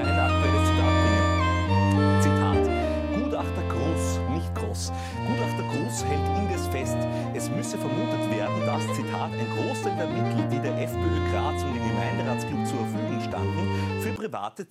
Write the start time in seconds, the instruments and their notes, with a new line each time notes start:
0.02 cello F2, violin D#4 F6, viola F5
0.29 viola D#5, violin D#6
0.43 viola D5, violin D6
0.56 viola D#5, violin D#6
0.84 viola D5, violin D6
1.40 viola C5, violin C6
1.68 cello G2, violin D4 A#5, viola A#4
1.97 viola A4, violin A5
2.52 cello D#2, violin D4 G5, viola G4
2.67 viola F4, violin F5
2.81 viola D#4, violin D#5
3.10 viola D4, violin D5
3.40 cello F2, violin A3 C5, viola C4
4.27 violin C4
4.56 violin A3
4.85 violin C4
5.14 cello A#2, violin A#4 A#5
5.43 viola D4
5.71 viola D4, violin A4 A5
5.98 cello F2, violin G4 G5
6.27 viola D4
6.54 viola D4, violin F4 F5
6.81 cello A#2, violin D#4 D#5
7.10 viola D#4
7.23 violin C4 C5
7.36 violin D4 D5, viola D#4
7.64 cello A#2, violin D#4 D#5
7.92 viola D#4
8.19 viola D#4
8.46 cello A2, violin C5 C6
8.60 violin D5 D6
8.74 viola D#4, violin A#4 A#5
8.88 violin C5 C6
9.01 viola D#4, violin A#4 A#5
9.28 cello A2, violin A4 A5
9.55 viola D#4
9.82 viola D#4, violin G4 G5
9.97 violin D#4 D#5
10.10 cello A#2, violin F4 F5
10.24 violin G4 G5
10.37 viola D4, violin D#4 D#5
10.51 violin F4 F5
10.64 viola D4, violin D#4 D#5
10.91 cello F2, violin F4 F5
11.18 viola D4
11.45 viola D4
11.72 cello A#2, viola A#3, violin A#4 A#5
11.86 viola D4
11.99 viola A#3
12.12 viola D4
12.25 viola A#3, violin A4 A5
12.39 viola D4
12.53 cello A2, viola A3, violin G4 G5
12.66 viola C4
12.80 viola A3
12.94 viola C4, violin D#4 D#5
13.07 viola A3, violin F4 F5
13.21 viola C4
13.33 cello G2, viola G4, violin A#4 A#5
13.48 viola D#4
13.61 viola G4
13.75 viola D#4
13.89 viola G4, violin A4 A5
14.04 viola D#4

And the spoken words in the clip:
ein aktuelles Zitat bringen. Zitat. Gutachter Gruß, nicht Groß. Gutachter Gruß hält indes fest, es müsse vermutet werden, dass, Zitat, ein Großteil der Mittel, die der FPÖ Graz und dem Gemeinderatsclub zur Verfügung standen, für private